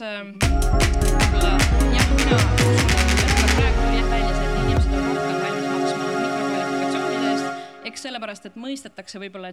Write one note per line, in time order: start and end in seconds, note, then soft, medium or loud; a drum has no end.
0.42 0.71 D#1 loud
0.42 1.79 D#3 medium
0.42 3.55 F#3 medium
0.42 1.79 C#4 medium
0.42 0.70 C#4 medium
0.42 0.49 C#4 loud
0.42 0.74 F4 medium
0.42 0.70 F#4 medium
0.42 0.70 G#4 medium
0.42 1.79 G#4 medium
0.42 0.70 D#5 medium
0.42 1.79 F5 medium
0.42 0.70 F5 loud
0.42 0.74 F5 loud
0.42 kick loud
0.42 clap soft
0.42 closed hi-hat medium
0.42 riser medium
0.53 0.57 D#4 medium
0.62 0.67 G#4 medium
0.62 closed hi-hat medium
0.73 1.00 D#1 medium
0.73 0.99 C#4 medium
0.73 0.77 D#4 medium
0.73 0.99 F#4 medium
0.73 0.99 G#4 medium
0.73 0.99 D#5 medium
0.73 0.99 F5 medium
0.82 1.14 F4 medium
0.82 1.14 F5 medium
0.82 kick medium
0.82 clap medium
0.82 closed hi-hat medium
0.93 0.95 C#4 medium
1.01 1.30 D#1 medium
1.01 1.30 C#4 loud
1.01 1.08 C#4 loud
1.01 1.30 F#4 medium
1.01 1.30 G#4 medium
1.01 1.30 D#5 medium
1.01 1.30 G#5 loud
1.01 closed hi-hat medium
1.05 closed hi-hat medium
1.08 closed hi-hat medium
1.12 1.16 D#4 medium
1.21 1.37 F4 medium
1.21 1.37 F5 medium
1.21 kick loud
1.21 clap medium
1.21 closed hi-hat medium
1.32 1.69 D#1 loud
1.32 1.69 C#4 medium
1.32 1.36 D#4 medium
1.32 1.69 F#4 medium
1.32 1.69 G#4 medium
1.32 1.69 D#5 medium
1.32 1.69 F5 medium
1.41 1.57 F4 medium
1.41 1.46 F#4 medium
1.41 1.57 F5 medium
1.41 closed hi-hat medium
1.52 1.54 C#4 medium
1.61 1.68 C#4 loud
1.61 kick loud
1.61 clap medium
1.61 closed hi-hat medium
1.72 1.98 G#1 loud
1.72 1.98 B3 medium
1.72 1.75 D#4 medium
1.72 1.98 G#4 medium
1.72 1.98 A#4 medium
1.72 1.98 D#5 medium
1.72 1.98 G#5 medium
1.80 3.56 G#3 medium
1.80 2.04 C#4 medium
1.80 2.78 A#4 medium
1.80 2.78 B4 medium
1.80 1.85 B4 medium
1.80 2.04 C#5 medium
1.80 closed hi-hat medium
1.91 1.95 F#4 medium
2.00 2.29 G#1 loud
2.00 2.28 B3 loud
2.00 2.28 G#4 medium
2.00 2.28 A#4 medium
2.00 2.05 A#4 medium
2.00 2.28 D#5 medium
2.00 2.28 F#5 loud
2.00 kick loud
2.00 clap medium
2.00 closed hi-hat medium
2.11 2.26 C#4 medium
2.11 2.13 D#4 medium
2.11 2.26 C#5 medium
2.20 2.27 D#4 loud
2.20 clap medium
2.20 closed hi-hat medium
2.31 2.58 G#2 medium
2.31 2.54 B3 medium
2.31 2.57 B3 medium
2.31 2.35 F#4 medium
2.31 2.57 G#4 medium
2.31 2.57 A#4 medium
2.31 2.54 B4 medium
2.31 2.57 D#5 medium
2.31 2.57 F#5 medium
2.40 2.44 B4 medium
2.40 kick loud
2.40 clap medium
2.40 closed hi-hat medium
2.51 2.54 F#4 medium
2.59 2.88 G#2 loud
2.59 3.51 B3 medium
2.59 2.87 B3 loud
2.59 2.87 F#4 medium
2.59 2.87 G#4 medium
2.59 2.64 A#4 medium
2.59 3.51 B4 medium
2.59 2.87 C#5 medium
2.59 2.87 A#5 loud
2.59 clap medium
2.59 closed hi-hat medium
2.63 closed hi-hat medium
2.66 closed hi-hat medium
2.70 2.73 D#4 medium
2.79 3.57 C#3 medium
2.79 3.57 B3 medium
2.79 2.86 C#4 loud
2.79 kick loud
2.79 clap medium
2.79 closed hi-hat medium
2.90 3.27 C#2 loud
2.90 3.27 B3 medium
2.90 3.27 F#4 medium
2.90 2.94 F#4 medium
2.90 3.27 G#4 medium
2.90 3.27 C#5 medium
2.90 3.27 F#5 medium
2.90 clap medium
2.99 3.03 C#5 medium
2.99 clap loud
2.99 closed hi-hat medium
3.10 3.14 F#4 medium
3.10 clap medium
3.19 3.23 B4 medium
3.19 kick loud
3.19 clap loud
3.19 closed hi-hat medium
3.29 3.56 C#2 loud
3.29 3.56 B3 medium
3.29 3.32 C#4 medium
3.29 3.56 F#4 medium
3.29 3.56 G#4 medium
3.29 3.56 C#5 medium
3.29 3.56 G#5 medium
3.29 3.56 G#5 loud
3.29 clap medium
3.38 3.45 C#4 loud
3.38 clap loud
3.38 closed hi-hat medium
3.49 3.53 F#4 medium
3.49 clap medium
3.58 4.73 D#1 loud
3.58 7.47 D#3 medium
3.58 7.46 C#4 medium
3.58 3.76 C#4 medium
3.58 7.47 C#4 medium
3.58 7.46 F#4 medium
3.58 7.47 F#4 medium
3.58 7.46 G#4 medium
3.58 7.47 G#4 medium
3.58 7.46 A#4 loud
3.58 7.46 D#5 medium
3.58 7.46 F5 medium
3.58 7.47 F5 medium
3.58 7.47 F5 loud
3.58 kick loud
4.57 mid tom medium
4.68 floor tom medium
4.77 kick loud